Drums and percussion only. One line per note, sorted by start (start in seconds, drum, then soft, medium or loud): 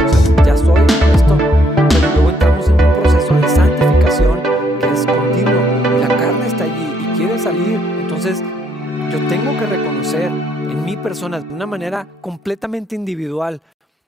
0.13 mid tom medium
0.13 open hi-hat medium
0.25 closed hi-hat medium
0.25 floor tom medium
0.38 kick loud
0.89 snare loud
1.14 kick medium
1.90 snare loud